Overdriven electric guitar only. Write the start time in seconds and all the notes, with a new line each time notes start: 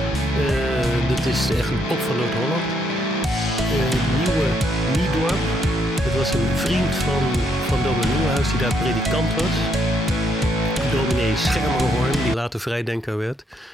Already playing: E3 A3 C#4
0.14 A3
0.49 C3
0.83 E3
1.17 G3
1.52 E3
1.86 G3
2.21 E4
2.55 E3
2.89 G3
3.24 A2
3.58 E3
3.94 E3
4.27 A3
4.62 C#4
4.96 A4
5.29 C#4
5.65 E3
5.99 F#2
6.32 C#3
6.66 F#3
7.00 A3
7.35 C#4
7.70 F#4
8.03 C#4
8.37 F#3
8.71 A2
9.05 E3
9.40 E3
9.75 A3
10.09 C#4
10.43 A4
10.77 C#4
11.11 E3
11.45 C3
11.79 E3
12.14 E3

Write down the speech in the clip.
Uh, dat is echt een kop van Noord-Holland. Uh, nieuwe Niedorp. Het was een vriend van, van dominee Nieuwenhuis die daar predikant was. Dominee Schermerhorn, die later vrijdenker werd.